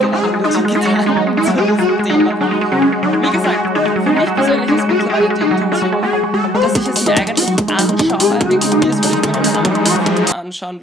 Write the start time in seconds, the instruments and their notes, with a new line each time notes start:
Already playing: ambient pad G#3 D#4 G#4 D#5 D#6
0.03 synth arpeggio sound D#4
0.13 synth arpeggio sound G#3, ambient pad F#4, digital synth lead G#4, closed hi-hat
0.23 synth arpeggio sound F#3, closed hi-hat
0.34 synth arpeggio sound G#3, closed hi-hat
0.44 synth arpeggio sound G#3, digital synth lead D#4
0.55 synth arpeggio sound F#3, closed hi-hat
0.65 synth arpeggio sound G#3, closed hi-hat
0.75 synth arpeggio sound G#3, digital synth lead F#4, closed hi-hat
0.86 synth arpeggio sound F#3
0.96 synth arpeggio sound G#3, closed hi-hat
1.06 synth arpeggio sound G#3, digital synth lead D#4
1.17 synth arpeggio sound F#3, closed hi-hat
1.27 synth arpeggio sound G#3
1.37 synth arpeggio sound G#3, digital synth lead E4, closed hi-hat
1.48 synth arpeggio sound F#3
1.58 synth arpeggio sound G#3, digital synth lead G#4
1.68 synth arpeggio sound G#3
1.79 synth arpeggio sound F#3, digital synth lead F#4, closed hi-hat
1.89 synth arpeggio sound G#3
1.99 synth arpeggio sound G#3, closed hi-hat
2.10 synth arpeggio sound F#3, digital synth lead D#4
2.20 synth arpeggio sound G#3, closed hi-hat
2.30 synth arpeggio sound G#3
2.41 synth arpeggio sound F#3, digital synth lead D#4, closed hi-hat
2.51 synth arpeggio sound G#3
2.61 synth arpeggio sound G#3, closed hi-hat
2.72 synth arpeggio sound F#3, digital synth lead C#4
2.82 synth arpeggio sound G#3, closed hi-hat
2.92 synth arpeggio sound G#3
3.03 synth arpeggio sound F#3, digital synth lead D#4, closed hi-hat
3.13 synth arpeggio sound G#3
3.23 synth arpeggio sound G#3, digital synth lead F#4
3.34 synth arpeggio sound F#3, closed hi-hat
3.44 synth arpeggio sound G#3, digital synth lead F#4, closed hi-hat
3.55 synth arpeggio sound G#3
3.65 synth arpeggio sound F#3, closed hi-hat
3.75 synth arpeggio sound G#3, digital synth lead D#4
3.86 synth arpeggio sound G#3, closed hi-hat
3.96 synth arpeggio sound F#3, closed hi-hat
4.06 synth arpeggio sound G#3, digital synth lead D#4, closed hi-hat
4.17 synth arpeggio sound G#3, closed hi-hat
4.27 synth arpeggio sound F#3, closed hi-hat
4.37 synth arpeggio sound G#3, digital synth lead C#4, closed hi-hat
4.48 synth arpeggio sound G#3, closed hi-hat
4.58 synth arpeggio sound F#3, closed hi-hat
4.68 synth arpeggio sound G#3, digital synth lead D#4, closed hi-hat
4.79 synth arpeggio sound G#3, closed hi-hat
4.89 synth arpeggio sound F#3, digital synth lead F#4, closed hi-hat
4.99 synth arpeggio sound G#3
5.10 synth arpeggio sound G#3, digital synth lead G#4, closed hi-hat
5.20 synth arpeggio sound F#3, closed hi-hat
5.30 synth arpeggio sound G#3, closed hi-hat
5.41 synth arpeggio sound G#3, digital synth lead D#4, closed hi-hat
5.51 synth arpeggio sound F#3, closed hi-hat
5.61 synth arpeggio sound G#3, closed hi-hat
5.72 synth arpeggio sound G#3, digital synth lead F#4, closed hi-hat
5.82 synth arpeggio sound F#3, closed hi-hat
5.92 synth arpeggio sound G#3, closed hi-hat
6.03 synth arpeggio sound G#3, digital synth lead G#4, closed hi-hat
6.13 synth arpeggio sound F#3, closed hi-hat
6.24 synth arpeggio sound G#3, closed hi-hat
6.34 synth arpeggio sound G#3, digital synth lead A4, closed hi-hat
6.44 synth arpeggio sound F#3, closed hi-hat
6.55 synth arpeggio sound G#3, digital synth lead C5, closed hi-hat
6.65 synth arpeggio sound G#3, closed hi-hat
6.75 ambient pad G#3 D#4, synth arpeggio sound G#3, digital synth lead G#4, kick, closed hi-hat, riser
6.86 synth arpeggio sound F#3, closed hi-hat
6.96 synth arpeggio sound G#3, open hi-hat
7.06 synth arpeggio sound G#3, digital synth lead D#4, closed hi-hat
7.17 synth arpeggio sound F#3, kick, closed hi-hat
7.24 synth arpeggio sound G#3, ambient pad G#4, closed hi-hat
7.32 ambient pad D#5
7.37 synth arpeggio sound G#3, digital synth lead F#4, open hi-hat
7.48 synth arpeggio sound F#3, closed hi-hat
7.53 ambient pad D#6
7.58 synth arpeggio sound G#3, kick, closed hi-hat
7.68 synth arpeggio sound G#3, digital synth lead D#4, closed hi-hat
7.79 synth arpeggio sound F#3, open hi-hat
7.89 synth arpeggio sound G#3, closed hi-hat
7.99 synth arpeggio sound G#3, digital synth lead E4, kick, closed hi-hat
8.10 synth arpeggio sound F#3, closed hi-hat
8.20 synth arpeggio sound G#3, digital synth lead G#4, open hi-hat
8.30 synth arpeggio sound G#3, wobble bass C4
8.41 synth arpeggio sound F#3, wobble bass C4, digital synth lead F#4, kick, closed hi-hat
8.51 synth arpeggio sound G#3, closed hi-hat
8.61 synth arpeggio sound G#3, wobble bass G#3, open hi-hat
8.72 synth arpeggio sound F#3, digital synth lead D#4, closed hi-hat
8.82 synth arpeggio sound G#3, kick, closed hi-hat
8.92 synth arpeggio sound G#3, closed hi-hat
9.03 synth arpeggio sound F#3, digital synth lead D#4, open hi-hat
9.13 synth arpeggio sound G#3, closed hi-hat
9.23 synth arpeggio sound G#3, kick, closed hi-hat
9.34 synth arpeggio sound F#3, digital synth lead C#4, closed hi-hat
9.44 synth arpeggio sound G#3, open hi-hat
9.54 synth arpeggio sound G#3, closed hi-hat
9.65 synth arpeggio sound F#3, digital synth lead D#4, kick, closed hi-hat
9.75 synth arpeggio sound G#3, closed hi-hat
9.86 synth arpeggio sound G#3, digital synth lead F#4, open hi-hat
9.96 synth arpeggio sound F#3
10.06 synth arpeggio sound G#3, digital synth lead G#4, kick, closed hi-hat
10.17 synth arpeggio sound G#3, closed hi-hat
10.27 synth arpeggio sound F#3, open hi-hat